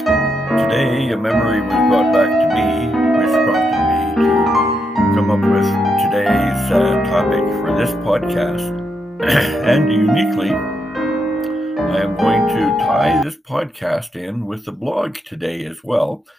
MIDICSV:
0, 0, Header, 1, 2, 480
1, 0, Start_track
1, 0, Key_signature, 5, "major"
1, 0, Tempo, 429185
1, 70, Time_signature, 3, 2, 24, 8
1, 1033, Tempo, 406229
1, 4390, Key_signature, -3, "major"
1, 5833, Tempo, 427350
1, 7273, Tempo, 451128
1, 8233, Tempo, 516796
1, 9673, Tempo, 483092
1, 10153, Tempo, 437956
1, 12553, Tempo, 408163
1, 14709, End_track
2, 0, Start_track
2, 0, Title_t, "Grand piano"
2, 0, Program_c, 0, 0
2, 68, Note_on_c, 0, 75, 84
2, 92, Note_on_c, 0, 30, 51
2, 315, Control_c, 0, 64, 127
2, 529, Note_on_c, 0, 73, 52
2, 548, Note_off_c, 0, 30, 0
2, 550, Note_off_c, 0, 75, 0
2, 562, Note_on_c, 0, 58, 48
2, 565, Note_on_c, 0, 64, 49
2, 1041, Control_c, 0, 64, 0
2, 1259, Note_off_c, 0, 73, 0
2, 1458, Note_off_c, 0, 58, 0
2, 1459, Note_off_c, 0, 64, 0
2, 1482, Note_on_c, 0, 75, 67
2, 1513, Note_on_c, 0, 35, 53
2, 1686, Control_c, 0, 64, 127
2, 1952, Note_on_c, 0, 80, 80
2, 1970, Note_off_c, 0, 75, 0
2, 1971, Note_off_c, 0, 35, 0
2, 1990, Note_on_c, 0, 59, 53
2, 1992, Note_on_c, 0, 63, 53
2, 1996, Control_c, 0, 64, 0
2, 2215, Note_on_c, 0, 78, 62
2, 2219, Note_off_c, 0, 80, 0
2, 2340, Note_on_c, 0, 76, 58
2, 2348, Note_off_c, 0, 78, 0
2, 2462, Note_on_c, 0, 75, 76
2, 2469, Note_off_c, 0, 76, 0
2, 2682, Note_on_c, 0, 76, 72
2, 2705, Note_off_c, 0, 75, 0
2, 2898, Note_off_c, 0, 59, 0
2, 2899, Note_off_c, 0, 63, 0
2, 2899, Note_on_c, 0, 78, 74
2, 2925, Note_off_c, 0, 76, 0
2, 2928, Note_on_c, 0, 39, 54
2, 3146, Control_c, 0, 64, 127
2, 3398, Note_off_c, 0, 39, 0
2, 3410, Note_on_c, 0, 59, 47
2, 3410, Note_on_c, 0, 63, 58
2, 3430, Control_c, 0, 64, 0
2, 3524, Note_on_c, 0, 76, 51
2, 3527, Note_off_c, 0, 78, 0
2, 3650, Note_on_c, 0, 75, 57
2, 3665, Note_off_c, 0, 76, 0
2, 3772, Note_on_c, 0, 73, 58
2, 3790, Note_off_c, 0, 75, 0
2, 3879, Note_on_c, 0, 75, 81
2, 3910, Note_off_c, 0, 73, 0
2, 4127, Note_on_c, 0, 78, 80
2, 4139, Note_off_c, 0, 75, 0
2, 4339, Note_off_c, 0, 59, 0
2, 4339, Note_off_c, 0, 63, 0
2, 4347, Note_on_c, 0, 79, 78
2, 4373, Note_off_c, 0, 78, 0
2, 4389, Note_on_c, 0, 39, 52
2, 4592, Control_c, 0, 64, 127
2, 4850, Note_off_c, 0, 39, 0
2, 4861, Note_on_c, 0, 58, 55
2, 4868, Note_on_c, 0, 67, 55
2, 4948, Note_on_c, 0, 80, 51
2, 4968, Note_off_c, 0, 79, 0
2, 5092, Note_off_c, 0, 80, 0
2, 5096, Note_on_c, 0, 82, 57
2, 5217, Note_on_c, 0, 86, 70
2, 5226, Note_off_c, 0, 82, 0
2, 5314, Note_on_c, 0, 84, 87
2, 5346, Note_off_c, 0, 86, 0
2, 5369, Control_c, 0, 64, 0
2, 5786, Note_off_c, 0, 58, 0
2, 5789, Note_off_c, 0, 67, 0
2, 5797, Note_on_c, 0, 82, 68
2, 5814, Note_off_c, 0, 84, 0
2, 5821, Note_on_c, 0, 43, 58
2, 6070, Control_c, 0, 64, 127
2, 6295, Note_off_c, 0, 43, 0
2, 6326, Note_on_c, 0, 58, 49
2, 6328, Note_on_c, 0, 67, 55
2, 6668, Note_off_c, 0, 82, 0
2, 6676, Note_on_c, 0, 80, 56
2, 6802, Note_off_c, 0, 80, 0
2, 6803, Note_on_c, 0, 79, 69
2, 6820, Control_c, 0, 64, 0
2, 7042, Note_off_c, 0, 79, 0
2, 7234, Note_off_c, 0, 58, 0
2, 7235, Note_off_c, 0, 67, 0
2, 7265, Note_on_c, 0, 77, 74
2, 7292, Note_on_c, 0, 36, 52
2, 7448, Control_c, 0, 64, 127
2, 7733, Note_off_c, 0, 36, 0
2, 7759, Note_on_c, 0, 58, 43
2, 7768, Note_on_c, 0, 67, 44
2, 7976, Note_on_c, 0, 75, 54
2, 7979, Note_off_c, 0, 77, 0
2, 8202, Note_off_c, 0, 58, 0
2, 8207, Note_off_c, 0, 67, 0
2, 8230, Note_off_c, 0, 75, 0
2, 8233, Note_on_c, 0, 72, 52
2, 8246, Control_c, 0, 64, 0
2, 8249, Note_on_c, 0, 56, 35
2, 8250, Note_on_c, 0, 32, 49
2, 8251, Note_on_c, 0, 51, 33
2, 8261, Note_on_c, 0, 67, 35
2, 8450, Control_c, 0, 64, 127
2, 8674, Note_off_c, 0, 56, 0
2, 8675, Note_off_c, 0, 51, 0
2, 8680, Note_off_c, 0, 67, 0
2, 8692, Note_on_c, 0, 74, 50
2, 8698, Note_off_c, 0, 32, 0
2, 8703, Note_off_c, 0, 72, 0
2, 8711, Note_on_c, 0, 34, 42
2, 8719, Control_c, 0, 64, 0
2, 8929, Control_c, 0, 64, 127
2, 9180, Note_off_c, 0, 34, 0
2, 9201, Note_on_c, 0, 53, 34
2, 9211, Note_on_c, 0, 65, 40
2, 9683, Control_c, 0, 64, 0
2, 9918, Note_off_c, 0, 74, 0
2, 10120, Note_off_c, 0, 53, 0
2, 10125, Note_off_c, 0, 65, 0
2, 10146, Note_on_c, 0, 70, 52
2, 10165, Note_on_c, 0, 39, 39
2, 10377, Control_c, 0, 64, 127
2, 10505, Note_on_c, 0, 74, 41
2, 10508, Note_off_c, 0, 70, 0
2, 10618, Note_on_c, 0, 75, 55
2, 10629, Note_off_c, 0, 39, 0
2, 10634, Note_off_c, 0, 74, 0
2, 10650, Control_c, 0, 64, 0
2, 10652, Note_on_c, 0, 51, 39
2, 10660, Note_on_c, 0, 55, 38
2, 10664, Note_on_c, 0, 63, 43
2, 11117, Note_on_c, 0, 77, 59
2, 11125, Note_off_c, 0, 75, 0
2, 11564, Note_off_c, 0, 51, 0
2, 11566, Note_on_c, 0, 75, 58
2, 11568, Note_off_c, 0, 55, 0
2, 11570, Note_off_c, 0, 63, 0
2, 11592, Note_off_c, 0, 77, 0
2, 11602, Note_on_c, 0, 32, 41
2, 11789, Control_c, 0, 64, 127
2, 12058, Note_off_c, 0, 75, 0
2, 12062, Note_off_c, 0, 32, 0
2, 12065, Note_on_c, 0, 72, 62
2, 12087, Note_on_c, 0, 60, 37
2, 12088, Note_on_c, 0, 51, 36
2, 12090, Note_on_c, 0, 63, 41
2, 12561, Control_c, 0, 64, 0
2, 12982, Note_off_c, 0, 60, 0
2, 12983, Note_off_c, 0, 51, 0
2, 12984, Note_off_c, 0, 63, 0
2, 12991, Note_on_c, 0, 74, 60
2, 13016, Note_on_c, 0, 34, 44
2, 13018, Note_off_c, 0, 72, 0
2, 13205, Control_c, 0, 64, 127
2, 13488, Note_on_c, 0, 79, 70
2, 13491, Note_off_c, 0, 34, 0
2, 13493, Note_off_c, 0, 74, 0
2, 13515, Note_on_c, 0, 56, 42
2, 13521, Note_on_c, 0, 58, 41
2, 13523, Note_on_c, 0, 70, 45
2, 13978, Note_on_c, 0, 80, 60
2, 13992, Note_off_c, 0, 79, 0
2, 14014, Control_c, 0, 64, 0
2, 14210, Note_on_c, 0, 79, 54
2, 14230, Note_off_c, 0, 80, 0
2, 14333, Note_on_c, 0, 77, 46
2, 14344, Note_off_c, 0, 79, 0
2, 14432, Note_off_c, 0, 56, 0
2, 14435, Note_off_c, 0, 58, 0
2, 14436, Note_off_c, 0, 70, 0
2, 14451, Note_on_c, 0, 79, 69
2, 14463, Note_off_c, 0, 77, 0
2, 14479, Note_on_c, 0, 39, 47
2, 14660, Control_c, 0, 64, 127
2, 14709, Note_off_c, 0, 39, 0
2, 14709, Note_off_c, 0, 79, 0
2, 14709, End_track
0, 0, End_of_file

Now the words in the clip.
Today, a memory was brought back to me, which prompted me to come up with today's uh, topic for this podcast. and uniquely, I am going to tie this podcast in with the blog today as well.